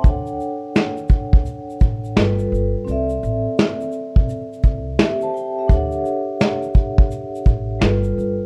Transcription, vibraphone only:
0, 0, Header, 1, 2, 480
1, 0, Start_track
1, 0, Key_signature, 2, "major"
1, 0, Tempo, 705882
1, 31, Time_signature, 4, 2, 24, 8
1, 5751, End_track
2, 0, Start_track
2, 0, Title_t, "Vibraphone"
2, 0, Program_c, 0, 11
2, 0, Control_c, 0, 64, 127
2, 0, Note_on_c, 0, 79, 60
2, 15, Note_on_c, 0, 62, 72
2, 31, Note_on_c, 0, 69, 62
2, 39, Control_c, 0, 64, 0
2, 45, Note_on_c, 0, 73, 60
2, 61, Note_on_c, 0, 78, 74
2, 153, Control_c, 0, 64, 127
2, 177, Note_off_c, 0, 79, 0
2, 1436, Note_off_c, 0, 62, 0
2, 1444, Note_off_c, 0, 69, 0
2, 1451, Note_off_c, 0, 73, 0
2, 1459, Note_off_c, 0, 78, 0
2, 1468, Note_on_c, 0, 55, 76
2, 1474, Note_on_c, 0, 65, 70
2, 1480, Control_c, 0, 64, 0
2, 1482, Note_on_c, 0, 69, 80
2, 1490, Note_on_c, 0, 71, 92
2, 1581, Control_c, 0, 64, 127
2, 1936, Note_on_c, 0, 60, 71
2, 1943, Note_off_c, 0, 69, 0
2, 1949, Note_off_c, 0, 55, 0
2, 1951, Note_on_c, 0, 69, 68
2, 1952, Note_off_c, 0, 65, 0
2, 1959, Control_c, 0, 64, 0
2, 1960, Note_off_c, 0, 71, 0
2, 1968, Note_on_c, 0, 74, 66
2, 1982, Note_on_c, 0, 76, 79
2, 2086, Control_c, 0, 64, 127
2, 3364, Note_off_c, 0, 69, 0
2, 3372, Note_off_c, 0, 74, 0
2, 3379, Note_off_c, 0, 76, 0
2, 3397, Note_on_c, 0, 76, 68
2, 3400, Note_on_c, 0, 67, 56
2, 3544, Note_off_c, 0, 76, 0
2, 3545, Note_off_c, 0, 67, 0
2, 3553, Note_on_c, 0, 81, 71
2, 3557, Note_on_c, 0, 72, 55
2, 3629, Note_off_c, 0, 81, 0
2, 3631, Note_off_c, 0, 72, 0
2, 3633, Note_on_c, 0, 79, 73
2, 3782, Note_off_c, 0, 79, 0
2, 3799, Note_on_c, 0, 76, 68
2, 3803, Note_on_c, 0, 67, 57
2, 3836, Note_off_c, 0, 60, 0
2, 3861, Note_on_c, 0, 62, 68
2, 3875, Note_on_c, 0, 69, 67
2, 3879, Control_c, 0, 64, 0
2, 3890, Note_on_c, 0, 73, 64
2, 3906, Note_on_c, 0, 78, 71
2, 3983, Control_c, 0, 64, 127
2, 4022, Note_off_c, 0, 76, 0
2, 4024, Note_off_c, 0, 67, 0
2, 5279, Note_off_c, 0, 62, 0
2, 5285, Note_off_c, 0, 69, 0
2, 5293, Note_off_c, 0, 73, 0
2, 5301, Note_off_c, 0, 78, 0
2, 5303, Note_on_c, 0, 55, 71
2, 5309, Note_on_c, 0, 65, 71
2, 5318, Note_on_c, 0, 69, 69
2, 5321, Control_c, 0, 64, 0
2, 5326, Note_on_c, 0, 71, 97
2, 5438, Control_c, 0, 64, 127
2, 5751, Note_off_c, 0, 55, 0
2, 5751, Note_off_c, 0, 65, 0
2, 5751, Note_off_c, 0, 69, 0
2, 5751, Note_off_c, 0, 71, 0
2, 5751, End_track
0, 0, End_of_file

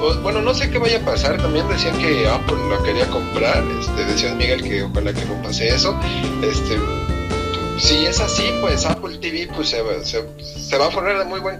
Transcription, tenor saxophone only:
0, 0, Header, 1, 2, 480
1, 0, Start_track
1, 0, Tempo, 538117
1, 1241, Time_signature, 4, 2, 24, 8
1, 7972, End_track
2, 0, Start_track
2, 0, Title_t, "Tenor saxophone"
2, 0, Program_c, 0, 66
2, 0, Note_on_c, 0, 64, 82
2, 83, Note_on_c, 0, 62, 77
2, 96, Note_off_c, 0, 64, 0
2, 759, Note_off_c, 0, 62, 0
2, 1235, Note_on_c, 0, 62, 85
2, 1388, Note_on_c, 0, 64, 80
2, 1401, Note_off_c, 0, 62, 0
2, 1541, Note_on_c, 0, 65, 86
2, 1554, Note_off_c, 0, 64, 0
2, 1722, Note_off_c, 0, 65, 0
2, 1727, Note_on_c, 0, 67, 91
2, 2211, Note_on_c, 0, 71, 103
2, 2224, Note_off_c, 0, 67, 0
2, 2685, Note_on_c, 0, 69, 105
2, 2698, Note_off_c, 0, 71, 0
2, 3165, Note_off_c, 0, 69, 0
2, 3173, Note_on_c, 0, 67, 93
2, 3436, Note_off_c, 0, 67, 0
2, 3453, Note_on_c, 0, 65, 86
2, 4089, Note_off_c, 0, 65, 0
2, 5089, Note_on_c, 0, 62, 84
2, 5244, Note_on_c, 0, 64, 78
2, 5257, Note_off_c, 0, 62, 0
2, 5375, Note_off_c, 0, 64, 0
2, 5380, Note_on_c, 0, 65, 84
2, 5573, Note_on_c, 0, 67, 85
2, 5587, Note_off_c, 0, 65, 0
2, 6043, Note_off_c, 0, 67, 0
2, 6048, Note_on_c, 0, 69, 98
2, 6489, Note_off_c, 0, 69, 0
2, 6528, Note_on_c, 0, 69, 110
2, 6999, Note_on_c, 0, 70, 104
2, 7013, Note_off_c, 0, 69, 0
2, 7287, Note_on_c, 0, 74, 111
2, 7300, Note_off_c, 0, 70, 0
2, 7954, Note_off_c, 0, 74, 0
2, 7972, End_track
0, 0, End_of_file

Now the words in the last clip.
bueno, no sé qué vaya a pasar, también decían que Apple lo quería comprar, este decía Miguel que ojalá que no pase eso. Este si es así, pues Apple TV pues se, se, va a formar de muy buen